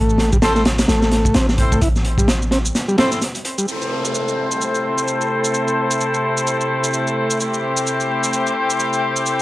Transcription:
0.00 0.85 A1 loud
0.00 0.31 A3 medium
0.09 shaker soft
0.18 snare medium
0.18 closed hi-hat medium
0.32 0.37 G3 medium
0.32 kick medium
0.32 shaker medium
0.42 0.62 C4 medium
0.42 0.62 E4 medium
0.42 0.62 A4 medium
0.42 0.53 A4 loud
0.42 0.62 C5 loud
0.42 snare loud
0.42 closed hi-hat medium
0.42 shaker soft
0.55 0.64 A3 loud
0.55 snare soft
0.55 shaker soft
0.65 snare loud
0.65 closed hi-hat medium
0.78 snare loud
0.78 closed hi-hat medium
0.78 shaker medium
0.88 1.31 A1 loud
0.88 1.34 A3 medium
0.88 snare loud
0.88 closed hi-hat medium
0.88 shaker soft
1.02 snare medium
1.02 shaker soft
1.11 snare soft
1.11 closed hi-hat medium
1.25 kick medium
1.25 shaker medium
1.34 1.78 A1 medium
1.34 1.46 C4 medium
1.34 snare loud
1.34 closed hi-hat medium
1.34 shaker soft
1.49 snare medium
1.49 shaker soft
1.58 1.78 C4 medium
1.58 1.78 E4 medium
1.58 1.78 A4 medium
1.58 1.78 C5 medium
1.58 kick medium
1.58 closed hi-hat medium
1.72 1.81 A3 medium
1.72 kick loud
1.72 shaker medium
1.81 2.71 A1 loud
1.81 1.89 E4 medium
1.81 kick loud
1.81 closed hi-hat medium
1.81 shaker soft
1.96 snare soft
1.96 shaker soft
2.04 closed hi-hat medium
2.18 2.28 G3 medium
2.18 kick medium
2.18 shaker medium
2.28 snare loud
2.28 closed hi-hat medium
2.28 shaker medium
2.42 shaker soft
2.51 2.58 C4 loud
2.51 snare soft
2.51 closed hi-hat medium
2.65 shaker medium
2.75 snare soft
2.75 closed hi-hat medium
2.75 shaker soft
2.88 2.96 G3 medium
2.88 shaker soft
2.98 3.11 C4 loud
2.98 3.18 C4 loud
2.98 3.18 E4 medium
2.98 3.18 A4 medium
2.98 3.18 C5 loud
2.98 snare loud
2.98 closed hi-hat medium
3.12 snare soft
3.12 shaker medium
3.22 snare soft
3.22 closed hi-hat medium
3.22 shaker medium
3.35 closed hi-hat soft
3.35 shaker soft
3.45 closed hi-hat medium
3.58 3.66 G3 medium
3.58 shaker medium
3.68 9.42 C3 medium
3.68 9.42 A3 medium
3.68 7.38 C4 medium
3.68 9.42 E4 medium
3.68 7.38 E4 medium
3.68 7.36 A4 medium
3.68 7.38 A4 medium
3.68 7.38 C5 medium
3.68 downlifter medium
3.68 shaker soft
3.82 shaker soft
4.05 shaker medium
4.15 shaker soft
4.28 shaker soft
4.51 shaker medium
4.61 shaker soft
4.75 shaker soft
4.98 shaker medium
5.08 shaker soft
5.21 shaker soft
5.44 shaker medium
5.54 shaker soft
5.68 shaker soft
5.91 shaker medium
6.01 shaker soft
6.14 shaker soft
6.37 shaker medium
6.47 shaker soft
6.61 shaker soft
6.84 shaker medium
6.94 shaker soft
7.07 shaker soft
7.30 shaker medium
7.40 9.42 C4 medium
7.40 9.42 E4 medium
7.40 9.42 G4 medium
7.40 9.42 A4 medium
7.40 9.42 C5 medium
7.40 shaker soft
7.54 shaker soft
7.77 shaker medium
7.87 shaker soft
8.00 shaker soft
8.23 shaker medium
8.33 shaker soft
8.47 shaker soft
8.70 shaker medium
8.80 shaker soft
8.93 shaker soft
9.16 shaker medium
9.26 shaker soft

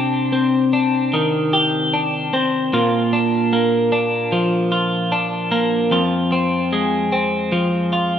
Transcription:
0.00 2.72 C3 medium
0.00 0.73 D4 medium
0.00 1.52 G4 medium
0.32 2.32 C4 soft
0.73 1.93 D4 medium
1.14 2.81 D#3 medium
1.53 2.73 G4 medium
1.94 3.12 D4 medium
2.33 2.81 C4 medium
2.73 5.93 A#2 medium
2.73 4.71 F4 medium
3.13 3.91 D4 medium
3.53 5.50 A#3 medium
3.92 5.11 D4 medium
4.32 7.52 F3 medium
4.72 5.92 F4 medium
5.12 6.00 D4 medium
5.52 6.00 A#3 medium
5.91 8.18 F2 medium
5.91 7.92 F4 medium
6.32 7.11 C4 medium
6.73 8.18 G#3 medium
7.12 8.18 C4 medium
7.52 8.18 F3 medium
7.93 8.18 F4 medium

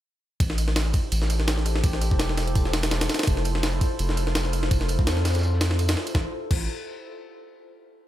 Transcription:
0.40 0.93 A1 loud
0.40 6.11 E4 medium
0.40 3.25 G4 medium
0.40 6.11 A4 medium
0.40 6.11 C5 medium
0.40 kick loud
0.40 ride medium
0.40 tambourine medium
0.50 snare soft
0.58 ride medium
0.58 tambourine medium
0.68 snare medium
0.76 snare loud
0.76 ride medium
0.76 tambourine medium
0.85 closed hi-hat soft
0.93 kick loud
0.93 ride medium
0.93 tambourine medium
1.12 1.82 A1 loud
1.12 ride medium
1.12 tambourine medium
1.22 snare medium
1.22 snare soft
1.30 ride medium
1.30 tambourine medium
1.40 snare soft
1.47 snare loud
1.47 ride medium
1.47 tambourine medium
1.58 snare soft
1.58 closed hi-hat soft
1.65 ride medium
1.65 tambourine medium
1.76 snare soft
1.84 2.13 A1 loud
1.84 kick loud
1.84 ride medium
1.84 tambourine medium
1.93 snare medium
1.93 closed hi-hat soft
2.01 ride medium
2.01 tambourine medium
2.11 3.08 E1 medium
2.11 kick medium
2.19 snare loud
2.19 ride medium
2.19 tambourine medium
2.29 snare medium
2.37 snare soft
2.37 ride medium
2.37 tambourine medium
2.47 ride soft
2.55 kick loud
2.55 ride medium
2.55 tambourine medium
2.65 snare soft
2.73 snare loud
2.73 ride medium
2.73 tambourine medium
2.83 snare loud
2.83 ride medium
2.91 snare loud
2.91 ride medium
2.91 tambourine medium
3.01 snare loud
3.01 ride medium
3.09 snare medium
3.09 snare loud
3.09 ride medium
3.09 tambourine medium
3.14 snare medium
3.14 ride medium
3.19 snare medium
3.19 ride medium
3.23 snare loud
3.23 ride medium
3.27 3.80 F1 loud
3.27 6.12 F4 medium
3.27 kick loud
3.27 ride medium
3.27 tambourine loud
3.37 snare soft
3.45 ride medium
3.45 tambourine medium
3.55 snare soft
3.63 snare loud
3.63 ride medium
3.63 tambourine medium
3.73 closed hi-hat soft
3.81 kick loud
3.81 ride medium
3.81 tambourine medium
3.99 4.70 F1 medium
3.99 ride medium
3.99 tambourine medium
4.09 snare soft
4.09 snare medium
4.17 ride medium
4.17 tambourine medium
4.27 snare medium
4.35 snare loud
4.35 ride medium
4.35 tambourine medium
4.45 snare soft
4.45 closed hi-hat soft
4.53 ride medium
4.53 tambourine medium
4.63 snare soft
4.71 5.00 F1 loud
4.71 kick loud
4.71 ride medium
4.71 tambourine medium
4.80 snare medium
4.80 closed hi-hat soft
4.88 ride medium
4.88 tambourine medium
4.99 5.96 F2 medium
4.99 kick loud
5.07 snare loud
5.07 ride medium
5.07 tambourine medium
5.17 snare soft
5.25 snare loud
5.25 snare soft
5.25 ride medium
5.25 tambourine medium
5.34 snare medium
5.34 ride soft
5.34 tambourine medium
5.39 snare loud
5.39 tambourine medium
5.43 tambourine medium
5.53 snare soft
5.61 snare loud
5.61 ride medium
5.61 tambourine medium
5.71 snare medium
5.79 ride medium
5.79 tambourine medium
5.88 snare loud
5.88 ride medium
5.88 tambourine medium
5.97 snare medium
6.07 ride medium
6.07 tambourine medium
6.15 6.25 A1 loud
6.15 kick loud
6.15 snare medium
6.51 6.67 A1 loud
6.51 kick loud
6.51 crash medium

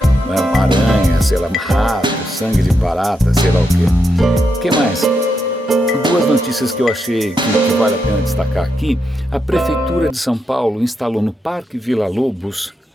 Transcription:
0.04 0.16 C2 medium
0.04 kick loud
0.04 cabasa medium
0.36 0.83 C4 medium
0.36 0.83 B4 medium
0.36 0.84 D5 medium
0.36 0.84 E5 medium
0.36 cabasa medium
0.54 0.97 C2 medium
0.54 cabasa medium
0.54 claves medium
0.71 snare medium
0.71 cabasa soft
0.87 1.02 C4 medium
0.87 1.03 B4 medium
0.87 1.03 D5 medium
0.87 1.04 E5 medium
1.04 1.16 G1 medium
1.04 kick soft
1.04 cabasa medium
1.21 kick loud
1.21 cabasa medium
1.37 cabasa soft
1.55 claves medium
1.69 1.86 C4 medium
1.69 1.86 B4 medium
1.69 1.87 D5 medium
1.69 1.87 G5 medium
1.69 kick loud
1.69 cabasa medium
1.88 cabasa medium
2.04 snare loud
2.04 cabasa soft
2.37 cabasa medium
2.53 2.66 A#1 loud
2.53 cabasa medium
2.70 2.83 A#1 medium
2.70 kick loud
2.70 cabasa soft
3.04 cabasa medium
3.20 3.63 A#1 medium
3.20 cabasa medium
3.37 snare loud
3.37 cabasa soft
3.70 4.22 F2 medium
3.70 cabasa medium
3.87 kick medium
3.87 cabasa medium
4.04 cabasa soft
4.18 4.32 A#1 loud
4.18 4.99 A#3 medium
4.18 4.99 A4 medium
4.18 5.00 C5 medium
4.23 5.01 D5 loud
4.37 kick loud
4.37 cabasa medium
4.55 cabasa medium
4.71 snare medium
4.71 cabasa soft
5.02 5.28 A#3 loud
5.02 5.28 A4 medium
5.02 5.29 C5 medium
5.02 5.29 D5 loud
5.02 cabasa medium
5.22 cabasa medium
5.38 cabasa soft
5.68 6.16 A#3 medium
5.68 6.16 A4 medium
5.68 6.17 C5 medium
5.68 6.17 D5 medium
5.68 cabasa medium
5.88 cabasa soft
5.88 claves medium
6.04 snare loud
6.04 cabasa soft
6.19 6.35 A#3 medium
6.19 6.36 A4 medium
6.19 6.36 C5 medium
6.19 6.36 D5 medium
6.37 cabasa medium
6.54 cabasa medium
6.71 cabasa soft
6.88 claves medium
7.04 cabasa medium
7.21 cabasa medium
7.37 snare medium
7.37 cabasa soft
7.53 7.66 A#3 medium
7.53 7.66 A4 medium
7.53 7.66 C5 medium
7.53 7.67 D5 medium
7.69 7.86 A#3 medium
7.69 7.86 A4 medium
7.69 7.86 C5 medium
7.69 7.87 D5 loud
7.69 cabasa medium
7.88 cabasa medium
8.04 10.10 C2 medium
9.52 10.10 C4 medium
9.52 10.10 B4 medium
9.52 10.10 D5 medium
9.56 10.10 E5 medium

